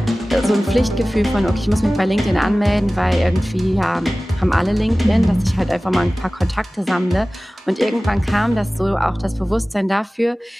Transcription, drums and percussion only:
0.07 snare, ride, shaker
0.20 snare, shaker
0.31 snare, clap, ride, shaker
0.37 snare, ride
0.43 snare, ride, shaker
0.49 snare, ride
0.54 snare, ride, shaker
0.67 kick, shaker
0.78 kick, ride
0.90 ride
1.01 ride
1.14 snare
1.25 snare, clap, ride
1.37 snare
1.48 kick, ride
1.72 kick, ride
1.84 snare
1.95 ride
2.18 snare, clap, ride
2.31 kick
2.42 ride
2.65 kick, ride
2.78 ride
2.89 ride
3.12 snare, clap, ride
3.36 kick, ride
3.59 ride
3.83 ride
3.95 snare
4.06 snare, clap, ride
4.18 snare
4.29 kick, ride
4.42 kick
4.53 kick, ride
4.65 ride
4.76 ride
4.89 snare
5.00 snare, clap, ride
5.12 snare
5.23 kick, ride
5.47 kick, ride
5.59 snare
5.70 ride
5.94 snare, clap, ride
6.06 kick
6.17 ride
6.41 kick, ride
6.53 ride
6.64 ride
6.87 snare, clap, ride
7.11 kick, ride
7.34 ride
7.58 ride
7.70 snare
7.81 snare, clap, ride
7.93 snare
8.04 kick, ride
8.17 kick
8.28 kick, snare, open hi-hat

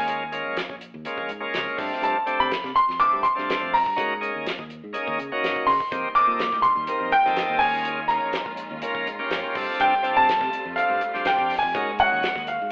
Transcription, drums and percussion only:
0.08 closed hi-hat
0.33 closed hi-hat
0.57 snare, closed hi-hat
0.70 kick
0.81 closed hi-hat
1.05 closed hi-hat
1.18 kick
1.29 closed hi-hat
1.54 snare, closed hi-hat
1.79 kick, snare, open hi-hat
1.92 snare
2.03 closed hi-hat
2.27 closed hi-hat
2.51 snare, closed hi-hat
2.64 kick, snare
2.76 closed hi-hat
2.90 snare
3.00 closed hi-hat
3.25 closed hi-hat
3.38 snare
3.50 snare, closed hi-hat
3.62 kick
3.74 open hi-hat
3.86 kick
3.98 kick, closed hi-hat
4.23 closed hi-hat
4.47 snare, closed hi-hat
4.59 kick
4.70 closed hi-hat
4.94 closed hi-hat
5.08 kick
5.19 closed hi-hat
5.44 snare, closed hi-hat
5.56 kick
5.69 open hi-hat
5.80 kick
5.92 kick, closed hi-hat
6.16 closed hi-hat
6.40 snare, closed hi-hat
6.52 kick, snare
6.63 closed hi-hat
6.87 closed hi-hat
7.12 closed hi-hat
7.26 snare
7.36 snare, closed hi-hat
7.61 kick, open hi-hat
7.85 closed hi-hat
8.09 snare, closed hi-hat
8.33 snare, closed hi-hat
8.46 kick
8.57 closed hi-hat
8.82 closed hi-hat
8.95 kick
9.07 closed hi-hat
9.31 snare, closed hi-hat
9.55 kick, snare, open hi-hat
9.80 closed hi-hat
10.04 closed hi-hat
10.29 snare, closed hi-hat
10.41 kick, snare
10.53 closed hi-hat
10.78 closed hi-hat
11.01 closed hi-hat
11.14 snare
11.25 snare, closed hi-hat
11.38 kick
11.50 open hi-hat
11.63 kick
11.75 kick, closed hi-hat
11.99 closed hi-hat
12.23 snare, closed hi-hat
12.36 kick, snare
12.47 closed hi-hat

